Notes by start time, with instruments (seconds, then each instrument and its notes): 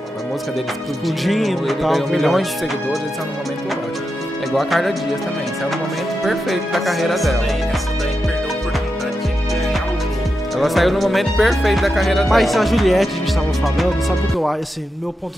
Already playing: sub bass G#1, string section B2 D#3 G#3 D#4, felt piano B3 D#4 G#4, violin section B4, riser
0.06 shaker
0.17 felt piano D#4, shaker
0.31 shaker
0.43 felt piano B3, violin section D#5, synth arpeggio sound D#6, shaker
0.55 sub bass G#1, shaker
0.68 felt piano G#3, synth arpeggio sound G6, clap, shaker
0.80 synth arpeggio sound D#5, shaker
0.93 felt piano B3, shaker
1.06 shaker
1.18 sub bass G#1, felt piano G#3, synth arpeggio sound G#4, violin section C#5, string section A#5, shaker
1.31 shaker
1.43 felt piano B3, violin section B4, synth arpeggio sound G#5, shaker
1.56 synth arpeggio sound G#5, shaker
1.68 felt piano D#4, synth arpeggio sound G#5, clap, shaker
1.82 synth arpeggio sound D#5, shaker
1.94 felt piano G#4, synth arpeggio sound B4, violin section D#5, shaker
2.06 shaker
2.19 felt piano D#4, shaker
2.32 shaker
2.44 felt piano B3, violin section G#5, synth arpeggio sound D#6, shaker
2.57 shaker
2.69 felt piano G#3, synth arpeggio sound G6, clap, shaker
2.82 synth arpeggio sound D#5, shaker
2.94 felt piano B3, shaker
3.08 shaker
3.19 sub bass C#2, string section C#3 E3 G#3 E4, felt piano G#3, synth arpeggio sound G#4, violin section C#5, shaker
3.33 shaker
3.45 felt piano C#4, violin section B4, synth arpeggio sound G#5, shaker
3.57 synth arpeggio sound G#5, shaker
3.70 felt piano E4, synth arpeggio sound G#5, clap, shaker
3.83 synth arpeggio sound E5, shaker
3.95 felt piano G#4, violin section C#5, synth arpeggio sound C#5, shaker
4.08 shaker
4.20 felt piano E4, shaker
4.34 shaker
4.46 felt piano C#4, violin section E5, synth arpeggio sound E6, shaker
4.58 sub bass C#2, shaker
4.71 felt piano G#3, synth arpeggio sound G6, clap, shaker
4.84 synth arpeggio sound E5, shaker
4.96 felt piano C#4, shaker
5.09 shaker
5.21 sub bass C#2, felt piano G#3, synth arpeggio sound G#4, violin section D#5, shaker
5.34 shaker
5.46 felt piano C#4, violin section C#5, synth arpeggio sound G#5, shaker
5.59 synth arpeggio sound G#5, shaker
5.72 felt piano E4, synth arpeggio sound G#5, clap, shaker
5.84 synth arpeggio sound E5, shaker
5.97 felt piano G#4, synth arpeggio sound C#5, violin section E5, shaker
6.10 shaker
6.22 felt piano E4, shaker
6.36 shaker
6.48 felt piano G#4, synth arpeggio sound C#5, violin section G#5, shaker
6.61 shaker
6.73 felt piano C#5, synth arpeggio sound C#5, clap, shaker
6.86 synth arpeggio sound G#5, shaker
6.98 felt piano G#3, violin section E5, shaker
7.11 shaker
7.23 sub bass G#1, string section B2 D#3 G#3 D#4, felt piano G#3, synth arpeggio sound G#4, violin section D#5, kick, shaker
7.36 shaker
7.47 felt piano B3, violin section E5, synth arpeggio sound G#5, shaker
7.62 synth arpeggio sound G#5, shaker
7.73 felt piano D#4, violin section D#5, synth arpeggio sound G#5, kick, clap, shaker
7.86 synth arpeggio sound D#5, low woodblock, shaker
7.99 felt piano G#4, synth arpeggio sound B4, shaker
8.12 shaker
8.23 felt piano D#4, violin section D#5, kick, shaker
8.37 shaker
8.49 felt piano B3, synth arpeggio sound D#6, low woodblock, shaker
8.61 sub bass G#1, shaker
8.74 felt piano G#3, violin section B4, synth arpeggio sound G6, kick, clap, shaker
8.87 synth arpeggio sound D#5, shaker
9.00 felt piano B3, shaker
9.12 shaker
9.24 sub bass G#1, felt piano G#3, synth arpeggio sound G#4, violin section D#5, kick, shaker
9.37 shaker
9.49 felt piano B3, synth arpeggio sound G#5, shaker
9.62 synth arpeggio sound G#5, shaker
9.75 felt piano D#4, synth arpeggio sound G#5, kick, clap, shaker
9.88 synth arpeggio sound D#5, low woodblock, shaker
10.00 felt piano G#4, synth arpeggio sound B4, shaker
10.12 shaker
10.25 felt piano D#4, kick, shaker
10.38 shaker
10.50 felt piano B3, synth arpeggio sound D#6, shaker
10.63 shaker
10.75 felt piano G#3, synth arpeggio sound G6, kick, clap, shaker
10.88 synth arpeggio sound D#5, shaker
11.01 felt piano B3, shaker
11.14 low woodblock, shaker
11.26 sub bass C#2, string section C#3 E3 G#3 E4, felt piano G#3, synth arpeggio sound G#4, violin section A#5, kick, shaker
11.39 shaker
11.51 felt piano C#4, violin section G#5, synth arpeggio sound G#5, shaker
11.65 synth arpeggio sound G#5, shaker
11.76 felt piano E4, synth arpeggio sound G#5, kick, clap, shaker
11.89 synth arpeggio sound E5, low woodblock, shaker
12.02 felt piano G#4, synth arpeggio sound C#5, violin section F#5, shaker
12.15 shaker
12.27 felt piano E4, kick, shaker
12.41 shaker
12.52 felt piano C#4, violin section E5, synth arpeggio sound E6, low woodblock, shaker
12.65 sub bass C#2, shaker
12.77 felt piano G#3, synth arpeggio sound G6, kick, clap, shaker
12.90 synth arpeggio sound E5, shaker
13.03 felt piano C#4, violin section D#5, shaker
13.16 shaker
13.28 sub bass C#2, felt piano G#3, string section A#3, synth arpeggio sound G#4, kick, shaker
13.41 shaker
13.53 felt piano C#4, violin section C#5, synth arpeggio sound G#5, shaker
13.66 synth arpeggio sound G#5, shaker
13.78 felt piano E4, synth arpeggio sound G#5, kick, clap, shaker
13.91 synth arpeggio sound E5, low woodblock, shaker
14.03 felt piano G#4, synth arpeggio sound C#5, shaker
14.17 shaker
14.29 felt piano E4, kick, shaker